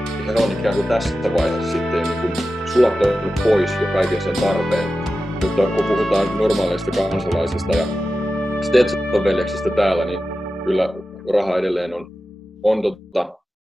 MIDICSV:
0, 0, Header, 1, 6, 480
1, 0, Start_track
1, 0, Key_signature, 2, "major"
1, 0, Tempo, 662983
1, 1001, Time_signature, 6, 3, 24, 8
1, 2923, Tempo, 690449
1, 3883, Tempo, 729927
1, 4363, Tempo, 793651
1, 5323, Tempo, 846262
1, 8380, End_track
2, 0, Start_track
2, 0, Title_t, "Tonewheel organ"
2, 0, Program_c, 0, 16
2, 0, Note_on_c, 0, 69, 62
2, 0, Note_on_c, 0, 74, 61
2, 0, Note_on_c, 0, 78, 62
2, 0, Note_on_c, 0, 86, 69
2, 259, Note_off_c, 0, 69, 0
2, 274, Note_off_c, 0, 74, 0
2, 275, Note_off_c, 0, 78, 0
2, 275, Note_off_c, 0, 86, 0
2, 276, Note_on_c, 0, 79, 64
2, 281, Note_on_c, 0, 81, 65
2, 284, Note_on_c, 0, 71, 67
2, 991, Note_off_c, 0, 79, 0
2, 993, Note_off_c, 0, 81, 0
2, 1009, Note_on_c, 0, 88, 73
2, 1011, Note_on_c, 0, 79, 64
2, 1012, Note_on_c, 0, 76, 60
2, 2428, Note_off_c, 0, 88, 0
2, 2430, Note_off_c, 0, 76, 0
2, 2439, Note_on_c, 0, 74, 61
2, 2442, Note_on_c, 0, 86, 74
2, 3129, Note_off_c, 0, 71, 0
2, 3141, Note_off_c, 0, 79, 0
2, 3145, Note_on_c, 0, 78, 68
2, 3147, Note_on_c, 0, 68, 70
2, 3147, Note_on_c, 0, 85, 82
2, 3150, Note_off_c, 0, 74, 0
2, 3151, Note_off_c, 0, 86, 0
2, 3152, Note_on_c, 0, 62, 69
2, 3868, Note_off_c, 0, 78, 0
2, 3869, Note_off_c, 0, 68, 0
2, 3871, Note_on_c, 0, 76, 65
2, 3872, Note_off_c, 0, 62, 0
2, 3873, Note_on_c, 0, 69, 70
2, 3875, Note_on_c, 0, 73, 61
2, 5297, Note_off_c, 0, 85, 0
2, 5303, Note_off_c, 0, 76, 0
2, 5304, Note_off_c, 0, 69, 0
2, 5305, Note_off_c, 0, 73, 0
2, 5315, Note_on_c, 0, 69, 59
2, 5316, Note_on_c, 0, 54, 67
2, 5318, Note_on_c, 0, 74, 73
2, 5322, Note_on_c, 0, 62, 58
2, 7093, Note_off_c, 0, 69, 0
2, 7094, Note_off_c, 0, 54, 0
2, 7095, Note_off_c, 0, 74, 0
2, 7099, Note_off_c, 0, 62, 0
2, 8380, End_track
3, 0, Start_track
3, 0, Title_t, "Horn section"
3, 0, Program_c, 1, 61
3, 0, Note_on_c, 1, 66, 78
3, 0, Note_on_c, 1, 69, 77
3, 259, Note_off_c, 1, 69, 0
3, 260, Note_off_c, 1, 66, 0
3, 292, Note_on_c, 1, 71, 88
3, 297, Note_on_c, 1, 63, 66
3, 299, Note_on_c, 1, 62, 65
3, 977, Note_off_c, 1, 71, 0
3, 980, Note_off_c, 1, 62, 0
3, 980, Note_off_c, 1, 63, 0
3, 1007, Note_on_c, 1, 69, 103
3, 1009, Note_on_c, 1, 64, 76
3, 1695, Note_off_c, 1, 64, 0
3, 1716, Note_off_c, 1, 69, 0
3, 1725, Note_on_c, 1, 69, 97
3, 1732, Note_on_c, 1, 64, 67
3, 2412, Note_off_c, 1, 69, 0
3, 2415, Note_off_c, 1, 64, 0
3, 2452, Note_on_c, 1, 67, 93
3, 2452, Note_on_c, 1, 71, 87
3, 2453, Note_on_c, 1, 74, 114
3, 2928, Note_off_c, 1, 74, 0
3, 2930, Note_off_c, 1, 71, 0
3, 2939, Note_on_c, 1, 71, 95
3, 3135, Note_off_c, 1, 67, 0
3, 3158, Note_off_c, 1, 71, 0
3, 3165, Note_on_c, 1, 62, 78
3, 3166, Note_on_c, 1, 68, 77
3, 3166, Note_on_c, 1, 71, 103
3, 3659, Note_off_c, 1, 71, 0
3, 3773, Note_off_c, 1, 62, 0
3, 3773, Note_off_c, 1, 68, 0
3, 3891, Note_on_c, 1, 64, 80
3, 3893, Note_on_c, 1, 69, 80
3, 3896, Note_on_c, 1, 73, 115
3, 4807, Note_off_c, 1, 64, 0
3, 4808, Note_off_c, 1, 69, 0
3, 4809, Note_off_c, 1, 73, 0
3, 5324, Note_on_c, 1, 74, 99
3, 7101, Note_off_c, 1, 74, 0
3, 8380, End_track
4, 0, Start_track
4, 0, Title_t, "Tine electric piano"
4, 0, Program_c, 2, 4
4, 0, Control_c, 2, 64, 127
4, 0, Note_on_c, 2, 50, 64
4, 0, Note_on_c, 2, 62, 69
4, 0, Note_on_c, 2, 66, 61
4, 0, Note_on_c, 2, 69, 74
4, 251, Note_off_c, 2, 50, 0
4, 265, Note_on_c, 2, 59, 63
4, 270, Note_on_c, 2, 51, 59
4, 274, Note_off_c, 2, 62, 0
4, 275, Note_off_c, 2, 69, 0
4, 277, Note_on_c, 2, 47, 61
4, 277, Note_on_c, 2, 67, 57
4, 280, Note_off_c, 2, 66, 0
4, 283, Note_on_c, 2, 69, 58
4, 287, Note_on_c, 2, 74, 69
4, 291, Control_c, 2, 64, 0
4, 424, Control_c, 2, 64, 127
4, 969, Note_off_c, 2, 47, 0
4, 975, Note_on_c, 2, 64, 70
4, 989, Note_off_c, 2, 67, 0
4, 992, Note_off_c, 2, 59, 0
4, 995, Note_off_c, 2, 51, 0
4, 997, Note_on_c, 2, 67, 59
4, 1000, Note_on_c, 2, 52, 62
4, 1002, Note_off_c, 2, 69, 0
4, 1003, Note_off_c, 2, 74, 0
4, 1010, Control_c, 2, 64, 0
4, 1023, Note_on_c, 2, 70, 59
4, 1059, Note_off_c, 2, 70, 0
4, 1072, Note_on_c, 2, 71, 74
4, 1120, Control_c, 2, 64, 127
4, 1690, Note_off_c, 2, 52, 0
4, 2397, Note_off_c, 2, 64, 0
4, 2408, Note_off_c, 2, 67, 0
4, 2429, Note_on_c, 2, 62, 65
4, 2436, Note_on_c, 2, 43, 68
4, 2441, Note_on_c, 2, 67, 62
4, 2446, Note_off_c, 2, 71, 0
4, 2447, Control_c, 2, 64, 0
4, 2453, Note_on_c, 2, 71, 78
4, 2563, Control_c, 2, 64, 127
4, 3127, Note_off_c, 2, 43, 0
4, 3140, Note_off_c, 2, 62, 0
4, 3143, Note_on_c, 2, 56, 64
4, 3148, Note_on_c, 2, 62, 59
4, 3152, Note_on_c, 2, 64, 58
4, 3153, Note_on_c, 2, 52, 63
4, 3158, Note_off_c, 2, 67, 0
4, 3158, Note_on_c, 2, 66, 63
4, 3163, Note_off_c, 2, 71, 0
4, 3164, Control_c, 2, 64, 0
4, 3166, Note_on_c, 2, 72, 56
4, 3207, Note_off_c, 2, 72, 0
4, 3212, Note_on_c, 2, 73, 71
4, 3308, Control_c, 2, 64, 127
4, 3852, Note_off_c, 2, 52, 0
4, 3860, Note_on_c, 2, 61, 69
4, 3873, Note_off_c, 2, 64, 0
4, 3875, Note_off_c, 2, 56, 0
4, 3877, Note_off_c, 2, 62, 0
4, 3880, Note_on_c, 2, 45, 70
4, 3881, Note_on_c, 2, 64, 63
4, 3882, Note_off_c, 2, 66, 0
4, 3889, Control_c, 2, 64, 0
4, 3903, Note_on_c, 2, 69, 77
4, 3908, Note_off_c, 2, 73, 0
4, 3993, Control_c, 2, 64, 127
4, 4566, Note_off_c, 2, 45, 0
4, 4822, Note_on_c, 2, 76, 65
4, 4936, Note_off_c, 2, 76, 0
4, 4950, Note_on_c, 2, 79, 66
4, 5063, Note_off_c, 2, 79, 0
4, 5069, Note_on_c, 2, 81, 64
4, 5285, Note_on_c, 2, 54, 84
4, 5288, Note_off_c, 2, 61, 0
4, 5297, Note_off_c, 2, 64, 0
4, 5303, Note_off_c, 2, 81, 0
4, 5307, Note_off_c, 2, 69, 0
4, 5307, Note_on_c, 2, 57, 75
4, 5323, Note_on_c, 2, 38, 81
4, 5329, Control_c, 2, 64, 0
4, 5331, Note_on_c, 2, 62, 76
4, 5360, Note_on_c, 2, 69, 90
4, 5423, Control_c, 2, 64, 127
4, 7064, Note_off_c, 2, 54, 0
4, 7084, Note_off_c, 2, 57, 0
4, 7100, Note_off_c, 2, 38, 0
4, 7108, Note_off_c, 2, 62, 0
4, 7136, Note_off_c, 2, 69, 0
4, 8380, End_track
5, 0, Start_track
5, 0, Title_t, "Slap bass"
5, 0, Program_c, 3, 36
5, 0, Note_on_c, 3, 38, 102
5, 254, Note_off_c, 3, 38, 0
5, 277, Note_on_c, 3, 35, 96
5, 730, Note_off_c, 3, 35, 0
5, 762, Note_on_c, 3, 39, 78
5, 982, Note_off_c, 3, 39, 0
5, 1001, Note_on_c, 3, 40, 101
5, 2170, Note_off_c, 3, 40, 0
5, 2199, Note_on_c, 3, 30, 83
5, 2419, Note_off_c, 3, 30, 0
5, 2436, Note_on_c, 3, 31, 96
5, 3128, Note_off_c, 3, 31, 0
5, 3156, Note_on_c, 3, 28, 104
5, 3608, Note_off_c, 3, 28, 0
5, 3632, Note_on_c, 3, 32, 88
5, 3860, Note_off_c, 3, 32, 0
5, 3878, Note_on_c, 3, 33, 103
5, 5044, Note_off_c, 3, 33, 0
5, 5072, Note_on_c, 3, 37, 76
5, 5303, Note_off_c, 3, 37, 0
5, 5319, Note_on_c, 3, 38, 90
5, 7096, Note_off_c, 3, 38, 0
5, 8380, End_track
6, 0, Start_track
6, 0, Title_t, "Drums"
6, 43, Note_on_c, 9, 54, 55
6, 45, Note_on_c, 9, 53, 61
6, 116, Note_off_c, 9, 54, 0
6, 118, Note_off_c, 9, 53, 0
6, 265, Note_on_c, 9, 54, 92
6, 282, Note_on_c, 9, 53, 74
6, 284, Note_on_c, 9, 38, 114
6, 337, Note_off_c, 9, 54, 0
6, 355, Note_off_c, 9, 53, 0
6, 356, Note_off_c, 9, 38, 0
6, 519, Note_on_c, 9, 53, 38
6, 526, Note_on_c, 9, 54, 59
6, 592, Note_off_c, 9, 53, 0
6, 599, Note_off_c, 9, 54, 0
6, 761, Note_on_c, 9, 36, 85
6, 762, Note_on_c, 9, 53, 57
6, 833, Note_off_c, 9, 36, 0
6, 835, Note_off_c, 9, 53, 0
6, 999, Note_on_c, 9, 53, 70
6, 1001, Note_on_c, 9, 36, 99
6, 1008, Note_on_c, 9, 54, 55
6, 1071, Note_off_c, 9, 53, 0
6, 1073, Note_off_c, 9, 36, 0
6, 1080, Note_off_c, 9, 54, 0
6, 1245, Note_on_c, 9, 53, 43
6, 1252, Note_on_c, 9, 38, 32
6, 1317, Note_off_c, 9, 53, 0
6, 1324, Note_off_c, 9, 38, 0
6, 1477, Note_on_c, 9, 54, 58
6, 1486, Note_on_c, 9, 53, 62
6, 1549, Note_off_c, 9, 54, 0
6, 1559, Note_off_c, 9, 53, 0
6, 1699, Note_on_c, 9, 54, 91
6, 1722, Note_on_c, 9, 53, 78
6, 1723, Note_on_c, 9, 38, 104
6, 1771, Note_off_c, 9, 54, 0
6, 1794, Note_off_c, 9, 53, 0
6, 1796, Note_off_c, 9, 38, 0
6, 1958, Note_on_c, 9, 53, 38
6, 1963, Note_on_c, 9, 54, 58
6, 2031, Note_off_c, 9, 53, 0
6, 2036, Note_off_c, 9, 54, 0
6, 2199, Note_on_c, 9, 53, 52
6, 2271, Note_off_c, 9, 53, 0
6, 2436, Note_on_c, 9, 36, 106
6, 2436, Note_on_c, 9, 53, 70
6, 2447, Note_on_c, 9, 54, 58
6, 2509, Note_off_c, 9, 36, 0
6, 2509, Note_off_c, 9, 53, 0
6, 2519, Note_off_c, 9, 54, 0
6, 2679, Note_on_c, 9, 53, 47
6, 2686, Note_on_c, 9, 38, 35
6, 2751, Note_off_c, 9, 53, 0
6, 2758, Note_off_c, 9, 38, 0
6, 2912, Note_on_c, 9, 54, 55
6, 2922, Note_on_c, 9, 53, 60
6, 2982, Note_off_c, 9, 54, 0
6, 2992, Note_off_c, 9, 53, 0
6, 3138, Note_on_c, 9, 54, 92
6, 3157, Note_on_c, 9, 53, 78
6, 3159, Note_on_c, 9, 38, 109
6, 3207, Note_off_c, 9, 54, 0
6, 3227, Note_off_c, 9, 53, 0
6, 3228, Note_off_c, 9, 38, 0
6, 3393, Note_on_c, 9, 53, 38
6, 3394, Note_on_c, 9, 54, 57
6, 3462, Note_off_c, 9, 53, 0
6, 3463, Note_off_c, 9, 54, 0
6, 3634, Note_on_c, 9, 36, 88
6, 3637, Note_on_c, 9, 53, 58
6, 3704, Note_off_c, 9, 36, 0
6, 3706, Note_off_c, 9, 53, 0
6, 3879, Note_on_c, 9, 53, 72
6, 3880, Note_on_c, 9, 36, 105
6, 3884, Note_on_c, 9, 54, 53
6, 3945, Note_off_c, 9, 53, 0
6, 3946, Note_off_c, 9, 36, 0
6, 3950, Note_off_c, 9, 54, 0
6, 4123, Note_on_c, 9, 53, 47
6, 4189, Note_off_c, 9, 53, 0
6, 4357, Note_on_c, 9, 54, 57
6, 4367, Note_on_c, 9, 53, 65
6, 4418, Note_off_c, 9, 54, 0
6, 4427, Note_off_c, 9, 53, 0
6, 4575, Note_on_c, 9, 54, 89
6, 4599, Note_on_c, 9, 38, 58
6, 4636, Note_off_c, 9, 54, 0
6, 4659, Note_off_c, 9, 38, 0
6, 4833, Note_on_c, 9, 38, 77
6, 4834, Note_on_c, 9, 54, 61
6, 4894, Note_off_c, 9, 38, 0
6, 4895, Note_off_c, 9, 54, 0
6, 4947, Note_on_c, 9, 45, 69
6, 5008, Note_off_c, 9, 45, 0
6, 5070, Note_on_c, 9, 43, 97
6, 5130, Note_off_c, 9, 43, 0
6, 5193, Note_on_c, 9, 43, 96
6, 5253, Note_off_c, 9, 43, 0
6, 5316, Note_on_c, 9, 53, 79
6, 5320, Note_on_c, 9, 36, 92
6, 5320, Note_on_c, 9, 54, 81
6, 5373, Note_off_c, 9, 53, 0
6, 5377, Note_off_c, 9, 36, 0
6, 5377, Note_off_c, 9, 54, 0
6, 8380, End_track
0, 0, End_of_file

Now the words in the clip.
niin he on ikään kuin tässä vaiheessa sitten niin kuin sulattanut pois jo kaiken sen tarpeen. Mutta kun puhutaan normaaleista kansalaisista ja Stetson-veljeksistä täällä, niin kyllä raha edelleen on, on tota,